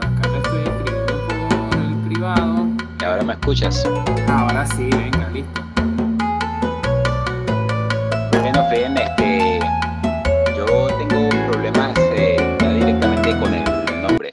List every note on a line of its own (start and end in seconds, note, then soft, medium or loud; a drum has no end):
0.02 0.42 B1 loud
0.02 high conga soft
0.02 high timbale medium
0.23 0.44 B4 medium
0.23 high conga soft
0.23 high timbale medium
0.44 0.64 B1 medium
0.44 0.84 D5 loud
0.44 high conga soft
0.44 high timbale medium
0.66 1.66 A1 medium
0.66 high conga soft
0.66 low timbale loud
0.87 1.08 C#5 medium
0.87 high timbale medium
1.08 1.29 B4 medium
1.08 high conga soft
1.08 high timbale medium
1.29 1.69 A4 medium
1.29 high conga soft
1.29 high timbale medium
1.51 high conga loud
1.51 high timbale medium
1.51 low timbale medium
1.72 2.32 A2 medium
1.72 high conga soft
1.72 low conga medium
1.72 high timbale loud
1.93 high conga soft
2.14 high conga soft
2.14 high timbale medium
2.36 3.36 E2 medium
2.36 high conga medium
2.36 high timbale medium
2.36 low timbale medium
2.57 high conga medium
2.78 high conga soft
2.78 high timbale medium
3.00 high conga soft
3.00 high timbale medium
3.21 high conga medium
3.21 low timbale medium
3.42 3.82 B1 loud
3.42 high conga soft
3.42 high timbale medium
3.63 high conga soft
3.63 high timbale medium
3.74 3.85 C#5 medium
3.85 4.05 B1 medium
3.85 3.95 B4 medium
3.85 high conga soft
3.85 high timbale medium
3.95 4.06 A4 medium
4.06 5.07 A1 medium
4.06 4.16 G#4 medium
4.06 high conga soft
4.06 low timbale medium
4.17 4.27 A4 medium
4.27 4.38 G#4 medium
4.27 high conga medium
4.27 low timbale medium
4.38 4.48 G4 medium
4.49 4.62 F#4 medium
4.49 high conga soft
4.49 high timbale medium
4.70 high conga soft
4.70 high timbale medium
4.92 high conga loud
4.92 high timbale medium
4.92 low timbale medium
5.13 5.73 E2 medium
5.13 high conga soft
5.13 low conga medium
5.13 high timbale medium
5.34 high conga soft
5.55 high conga soft
5.55 high timbale medium
5.77 6.77 E2 medium
5.77 high conga medium
5.77 high timbale loud
5.77 low timbale medium
5.98 high conga medium
6.19 6.40 G#4 medium
6.19 high conga soft
6.19 high timbale medium
6.41 6.61 A4 medium
6.41 high conga soft
6.41 high timbale medium
6.62 6.83 B4 medium
6.62 high conga medium
6.62 low timbale medium
6.83 7.23 B1 loud
6.83 7.04 C#5 medium
6.83 high conga soft
6.83 high timbale medium
7.05 7.26 D5 loud
7.05 high conga soft
7.05 high timbale medium
7.26 7.46 B1 medium
7.26 7.47 F#4 medium
7.26 high conga soft
7.26 high timbale medium
7.47 8.48 A1 medium
7.47 7.68 B4 medium
7.47 high conga soft
7.47 low timbale medium
7.69 7.90 D5 loud
7.69 high timbale medium
7.90 8.11 C#5 medium
7.90 high conga soft
7.90 high timbale loud
8.12 8.32 E5 medium
8.12 high conga soft
8.12 high timbale medium
8.33 8.53 G#5 loud
8.33 high conga loud
8.33 high timbale medium
8.33 low timbale medium
8.54 9.14 E2 medium
8.54 8.75 F5 medium
8.54 high conga soft
8.54 low conga medium
8.54 high timbale loud
8.75 8.96 F#5 loud
8.75 high conga soft
8.97 9.18 E5 loud
8.97 high conga soft
8.97 high timbale medium
9.18 10.19 E2 medium
9.18 9.39 G#5 medium
9.18 high conga medium
9.18 high timbale medium
9.18 low timbale loud
9.40 9.60 A5 loud
9.61 10.01 G#5 medium
9.61 high conga soft
9.61 high timbale medium
9.82 high conga soft
9.82 high timbale medium
10.03 10.24 E5 medium
10.03 high conga medium
10.03 low timbale medium
10.25 10.65 E2 loud
10.25 10.46 C#5 medium
10.25 high conga soft
10.25 high timbale medium
10.46 10.67 D5 medium
10.46 high conga soft
10.46 high timbale medium
10.67 10.87 B1 medium
10.67 10.88 C#5 loud
10.67 high conga soft
10.67 high timbale medium
10.89 11.90 A1 medium
10.89 11.10 B4 medium
10.89 high conga soft
10.89 low timbale medium
11.10 11.31 A4 medium
11.10 high conga medium
11.10 high timbale medium
11.31 11.73 E3 medium
11.31 11.74 A3 medium
11.31 11.74 C#4 medium
11.31 11.74 F#4 medium
11.31 11.45 G#4 medium
11.31 high conga soft
11.31 high timbale medium
11.31 claves medium
11.53 high conga soft
11.53 high timbale medium
11.74 12.15 E3 soft
11.74 12.16 A3 soft
11.74 12.16 C#4 medium
11.74 12.16 F#4 medium
11.74 high conga loud
11.74 high timbale medium
11.74 low timbale medium
11.96 12.56 E2 loud
11.96 12.16 C5 medium
11.96 high conga soft
11.96 low conga medium
11.96 high timbale loud
11.96 claves medium
12.17 12.38 C#5 medium
12.17 muted nylon-string guitar stroke medium
12.17 high conga soft
12.17 low conga medium
12.38 12.59 A3 medium
12.38 12.59 C#4 medium
12.38 12.58 F#4 medium
12.38 12.59 D5 medium
12.38 high conga soft
12.38 high timbale medium
12.59 13.60 E2 medium
12.59 12.80 E3 medium
12.59 12.80 A3 medium
12.59 12.80 C#4 medium
12.59 12.79 F#4 medium
12.59 12.81 E5 medium
12.59 high conga medium
12.59 high timbale loud
12.59 low timbale medium
12.59 claves medium
12.81 13.02 A3 medium
12.81 13.02 C#4 medium
12.81 13.01 F#4 medium
12.81 13.02 F5 medium
12.81 high conga medium
13.02 13.44 B2 medium
13.02 13.43 D3 medium
13.02 13.44 G#3 medium
13.02 13.44 B3 medium
13.02 13.45 E4 medium
13.02 13.16 F#5 loud
13.02 high conga soft
13.02 high timbale medium
13.17 13.31 E5 loud
13.24 high conga soft
13.24 high timbale medium
13.24 claves medium
13.31 13.45 F#5 medium
13.45 13.86 D3 medium
13.45 13.86 G#3 medium
13.45 13.87 B3 medium
13.45 13.87 E4 medium
13.45 13.66 G#5 loud
13.45 high conga medium
13.45 low timbale medium
13.66 14.06 E2 medium
13.66 13.87 E5 medium
13.66 high conga soft
13.66 high timbale medium
13.87 14.08 D5 medium
13.87 muted nylon-string guitar stroke medium
13.87 high conga soft
13.87 high timbale medium
13.87 claves medium
14.08 14.18 B1 medium
14.08 14.18 D3 medium
14.08 14.18 G#3 medium
14.08 14.18 B3 medium
14.08 14.18 E4 medium
14.08 14.18 F#4 medium
14.08 high conga soft
14.08 high timbale medium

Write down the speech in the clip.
Dakar le estoy escribiendo por el privado. ¿Y ahora me escuchas? Ahora sí, venga, listo. Bueno, Fren, este, yo tengo problemas eh, ya directamente con el nombre,